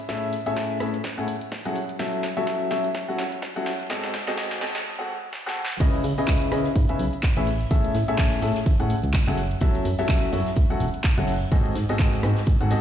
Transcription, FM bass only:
5.80 5.90 C#2 loud
6.04 6.13 C#3 medium
6.28 6.37 C#2 medium
6.52 6.61 C#3 loud
6.76 6.85 G#2 medium
6.99 7.09 B1 medium
7.37 7.66 A1 medium
7.71 7.80 A1 loud
7.95 8.04 A2 medium
8.18 8.28 A1 medium
8.42 8.51 A2 medium
8.66 8.75 A1 loud
8.80 8.95 A2 medium
9.03 9.19 C#2 medium
9.27 9.56 F#1 medium
9.61 9.71 F#1 loud
9.85 9.94 F#2 medium
10.09 10.18 F#1 medium
10.33 10.42 F#2 loud
10.57 10.66 C#2 medium
10.80 10.90 E1 medium
11.18 11.47 F#1 medium
11.52 11.61 G#1 loud
11.75 11.85 G#2 medium
11.99 12.09 G#1 loud
12.23 12.32 G#2 medium
12.47 12.56 G#1 loud
12.61 12.76 G#2 medium

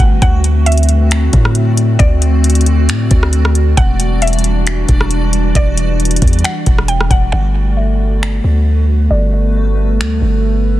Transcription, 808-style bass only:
0.00 0.21 G1 loud
0.22 1.29 D2 loud
1.33 1.97 A2 loud
2.00 2.90 D2 loud
2.89 3.10 A2 loud
3.11 3.75 D2 loud
3.78 4.85 E1 loud
4.89 5.53 E1 loud
5.55 6.19 E1 loud
6.22 6.43 E2 loud
6.67 7.09 E1 loud
7.11 7.32 E1 loud
7.33 8.40 G1 loud
8.44 9.08 D2 loud
9.11 10.01 G1 loud
10.00 10.21 D2 medium
10.22 10.80 G1 loud

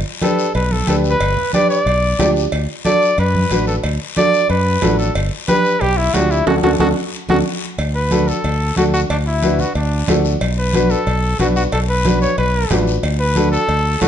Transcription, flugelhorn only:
0.23 0.53 A4 medium
0.55 0.74 B4 medium
0.72 0.88 A4 medium
0.89 0.96 A4 medium
1.10 1.51 B4 medium
1.54 1.69 D5 loud
1.70 2.32 D5 loud
2.86 3.16 D5 loud
3.20 3.65 B4 medium
3.68 3.75 A4 medium
4.18 4.48 D5 loud
4.50 4.96 B4 medium
4.99 5.14 A4 medium
5.48 5.83 B4 loud
5.81 5.99 G4 loud
5.97 6.16 E4 medium
6.14 6.32 F#4 medium
6.31 6.47 E4 loud
6.48 6.55 F#4 medium
6.63 6.71 F#4 medium
6.80 6.88 F#4 medium
7.30 7.38 F#4 medium
7.95 8.30 B4 medium
8.28 8.77 A4 medium
8.77 8.85 F#4 medium
8.94 9.01 F#4 loud
9.10 9.18 D4 medium
9.27 9.62 E4 medium
9.60 9.75 F#4 medium
9.76 10.21 D4 medium
10.59 10.92 B4 medium
10.91 11.40 A4 loud
11.40 11.47 F#4 medium
11.56 11.64 F#4 medium
11.73 11.80 A4 medium
11.89 12.20 B4 medium
12.22 12.37 C#5 medium
12.38 12.84 B4 medium
13.20 13.50 B4 medium
13.52 13.98 A4 loud
14.02 14.08 F#4 medium

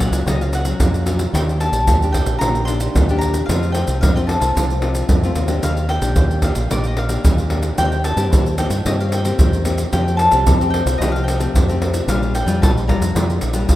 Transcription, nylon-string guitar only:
0.00 0.24 A#2 medium
0.00 0.22 F#3 medium
0.00 0.22 C#4 medium
0.00 0.22 F4 medium
0.26 0.78 A#2 medium
0.26 0.62 F#3 medium
0.26 0.63 C#4 medium
0.26 0.63 F4 medium
0.65 1.02 F#3 medium
0.65 1.03 C#4 medium
0.80 1.31 A#2 medium
1.06 1.22 F#3 medium
1.06 1.22 C#4 medium
1.06 1.23 F4 medium
1.34 1.85 D#3 medium
1.34 1.57 A#3 medium
1.34 1.57 D4 medium
1.34 1.57 G4 medium
1.60 1.97 A#3 medium
1.60 1.97 D4 medium
1.60 1.97 G4 medium
1.88 2.39 A#2 medium
2.02 2.38 A#3 medium
2.02 2.38 D4 medium
2.02 2.38 G4 medium
2.41 2.92 D#3 medium
2.41 2.64 A#3 medium
2.41 2.64 D4 soft
2.41 2.65 G4 medium
2.67 3.04 A#3 medium
2.67 3.04 D4 medium
2.67 3.04 G4 medium
2.96 3.47 A#2 medium
3.09 3.45 A#3 medium
3.09 3.45 D4 medium
3.09 3.45 G4 medium
3.49 4.00 F3 medium
3.49 3.72 A3 medium
3.49 3.72 C4 soft
3.49 3.72 F4 medium
3.75 4.01 A3 medium
3.75 4.01 C4 medium
3.75 4.01 F4 medium
4.02 4.53 C3 medium
4.16 4.39 A3 medium
4.16 4.39 C4 medium
4.16 4.39 F4 medium
4.41 4.51 A3 medium
4.41 4.51 C4 medium
4.41 4.51 F4 medium
4.54 5.07 F3 medium
4.54 4.78 A3 soft
4.54 4.78 C4 medium
4.54 4.78 F4 medium
4.81 5.08 A3 medium
4.81 5.08 C4 medium
4.81 5.08 F4 medium
5.09 5.60 C3 medium
5.24 5.46 A3 medium
5.24 5.46 C4 medium
5.24 5.46 F4 medium
5.48 5.85 A#3 medium
5.48 5.85 D4 medium
5.48 5.86 G4 medium
5.64 6.15 D#3 medium
6.02 6.39 A#3 medium
6.02 6.39 D4 medium
6.02 6.39 G4 medium
6.18 6.68 A#2 medium
6.43 6.59 A#3 medium
6.43 6.60 D4 medium
6.43 6.60 G4 medium
6.70 7.22 D#3 medium
6.70 6.96 A#3 medium
6.70 6.96 D4 soft
6.70 6.96 G4 medium
7.10 7.47 A#3 medium
7.10 7.47 D4 medium
7.10 7.47 G4 medium
7.25 7.76 A#2 medium
7.50 7.67 A#3 medium
7.50 7.67 D4 medium
7.50 7.67 G4 medium
7.79 8.30 D#3 medium
7.79 8.15 A#3 medium
7.79 8.15 C4 medium
7.79 8.15 G4 medium
8.17 8.54 A#3 medium
8.17 8.54 C4 medium
8.17 8.54 G4 medium
8.33 8.83 D#3 medium
8.59 8.75 A#3 medium
8.59 8.75 C4 medium
8.59 8.75 G4 medium
8.86 9.37 D#3 medium
8.86 9.22 A#3 medium
8.86 9.22 C4 medium
8.86 9.22 G4 medium
9.25 9.61 A#3 medium
9.25 9.62 C4 medium
9.25 9.62 G4 medium
9.40 9.90 D#3 medium
9.66 9.82 A#3 medium
9.66 9.82 C4 medium
9.66 9.82 G4 medium
9.92 10.44 F3 medium
9.92 10.18 A3 medium
9.92 10.18 C4 medium
9.92 10.19 G4 medium
10.31 10.55 A3 medium
10.31 10.55 C4 medium
10.31 10.55 G4 medium
10.47 10.98 C3 medium
10.61 10.96 A3 medium
10.61 10.97 C4 medium
10.61 10.97 G4 medium
11.00 11.52 F3 medium
11.00 11.26 A3 medium
11.00 11.26 C4 medium
11.00 11.26 G4 medium
11.39 11.63 A3 medium
11.39 11.63 C4 medium
11.39 11.63 G4 medium
11.55 12.06 C3 medium
11.68 12.04 A3 medium
11.68 12.04 C4 medium
11.68 12.05 G4 medium
12.07 12.59 A#2 medium
12.07 12.33 G3 medium
12.07 12.33 D4 medium
12.07 12.33 F4 medium
12.46 12.83 G3 medium
12.46 12.84 D4 medium
12.46 12.84 F4 medium
12.62 13.13 F3 medium
12.87 13.04 G3 medium
12.87 13.04 D4 medium
12.87 13.04 F4 medium
13.15 13.66 A#2 medium
13.15 13.41 G3 medium
13.15 13.41 D4 medium
13.15 13.41 F4 medium
13.54 13.76 G3 medium
13.54 13.76 D4 medium
13.54 13.76 F4 medium
13.68 13.76 F3 medium

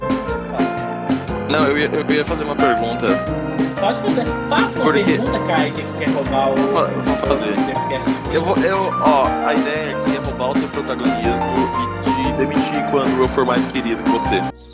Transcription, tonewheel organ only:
0.00 1.24 D3 medium
0.00 1.24 A3 medium
0.00 1.24 C4 medium
0.00 1.24 A4 medium
1.28 3.23 F3 medium
1.28 3.23 G#3 medium
1.28 3.23 B3 medium
1.28 3.23 G4 medium
3.27 5.23 C3 medium
3.27 5.23 A#3 medium
3.27 5.22 C4 medium
3.27 5.22 A#4 medium
5.27 6.24 F3 medium
5.27 6.25 C4 medium
5.27 6.24 D#4 medium
5.27 6.24 A#4 medium
6.26 7.24 F3 medium
6.26 7.24 A#3 medium
6.26 7.24 D4 medium
6.26 7.24 G#4 medium
7.25 8.23 D#3 medium
7.25 8.24 F3 medium
7.25 8.24 D4 medium
7.25 7.33 F4 medium
7.32 8.25 G4 medium
8.26 9.23 F3 medium
8.26 8.33 A3 soft
8.26 9.23 D4 medium
8.26 9.24 G4 medium
8.32 9.27 B3 medium
9.24 11.20 A#3 medium
9.24 11.21 C4 medium
9.24 11.20 D#4 medium
9.24 11.21 A#4 medium
11.23 12.22 F3 medium
11.23 12.23 A#3 medium
11.23 12.23 D4 medium
11.23 12.22 A#4 medium
12.24 13.23 D#3 medium
12.24 13.23 A3 medium
12.24 13.23 D4 medium
12.24 13.23 G4 medium
13.24 14.50 D3 medium
13.24 14.50 A#3 medium
13.24 14.50 C4 medium
13.24 13.32 F4 medium
13.30 14.50 G4 medium

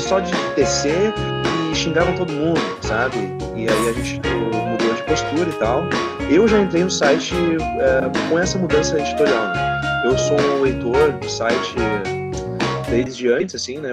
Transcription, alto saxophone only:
0.00 0.24 A#4 medium
0.22 0.37 C5 medium
0.36 0.93 C#5 loud
0.91 1.75 G#4 loud
1.74 2.57 A#4 medium
4.24 4.67 A#4 loud
4.66 4.81 C5 loud
4.79 5.08 C#5 loud
5.07 5.37 A#4 medium
5.35 6.21 G#4 medium
6.20 7.03 A#4 medium
8.71 9.16 C#5 loud
9.14 9.29 D#5 loud
9.28 9.82 F5 loud
9.83 10.13 F5 loud
10.11 10.41 D#5 medium
10.40 10.62 C#5 medium
10.60 10.70 A4 medium
10.68 11.22 A#4 medium

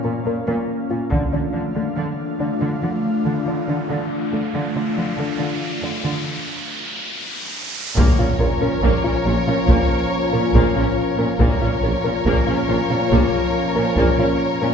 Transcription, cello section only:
0.04 0.12 A#2 soft
0.27 0.35 A#2 soft
0.48 0.56 A#2 medium
0.91 0.99 A#2 soft
1.12 1.20 D3 medium
1.33 1.41 D3 soft
1.55 1.63 D3 soft
1.76 1.84 D3 soft
1.96 2.04 D3 medium
2.39 2.47 D3 soft
2.61 2.69 D3 medium
2.83 2.91 D3 soft
3.26 3.34 D3 soft
3.46 3.54 D3 soft
3.68 3.76 D3 soft
3.90 3.98 D3 medium
4.33 4.41 D3 soft
4.54 4.62 D3 soft
4.75 4.83 D3 soft
4.97 5.05 D3 soft
5.18 5.26 D3 soft
5.39 5.47 D3 soft
5.83 5.91 D3 soft
6.03 6.11 D3 soft
7.96 8.04 A#2 medium
8.18 8.26 A#2 soft
8.40 8.48 A#2 soft
8.62 8.70 A#2 soft
8.83 8.91 A#2 medium
9.04 9.12 A#2 soft
9.26 9.34 A#2 soft
9.47 9.55 A#2 soft
9.68 9.76 A#2 medium
10.33 10.41 A#2 soft
10.55 10.63 A#2 medium
10.77 10.85 A#2 soft
11.19 11.27 A#2 soft
11.41 11.49 A#2 medium
11.62 11.70 A#2 soft
11.83 11.91 A#2 soft
12.05 12.13 A#2 soft
12.27 12.35 A#2 medium
12.48 12.56 A#2 soft
12.70 12.78 A#2 soft
12.91 12.99 A#2 soft
13.12 13.20 A#2 medium
13.76 13.84 A#2 soft
13.97 14.05 A#2 medium
14.18 14.26 A#2 soft
14.62 14.70 A#2 medium

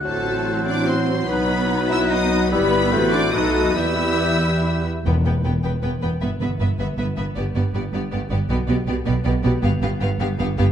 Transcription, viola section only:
0.00 1.25 F#4 medium
0.05 1.25 C4 medium
1.28 2.88 B3 medium
1.28 2.47 D#4 medium
2.52 2.90 E4 medium
2.92 3.31 C4 medium
2.92 3.31 F#4 medium
3.33 4.82 B3 medium
3.33 3.73 A4 medium
3.76 4.82 G4 medium
5.06 5.14 B3 medium
5.26 5.33 B3 soft
5.45 5.52 B3 soft
5.63 5.71 B3 soft
5.83 5.90 B3 medium
6.03 6.10 B3 soft
6.22 6.30 B3 medium
6.42 6.50 B3 soft
6.61 6.68 B3 medium
6.80 6.88 B3 soft
6.98 7.06 B3 medium
7.17 7.25 B3 soft
7.37 7.44 B3 medium
7.56 7.63 B3 soft
7.74 7.82 B3 medium
7.93 8.01 B3 medium
8.12 8.19 B3 medium
8.31 8.38 B3 medium
8.50 8.57 B3 medium
8.68 8.76 B3 medium
8.88 8.95 B3 medium
9.05 9.13 B3 medium
9.25 9.33 B3 medium
9.44 9.52 B3 medium
9.63 9.70 B3 medium
9.83 9.90 B3 medium
10.01 10.08 B3 medium
10.20 10.28 B3 medium
10.39 10.47 B3 medium
10.58 10.66 B3 medium

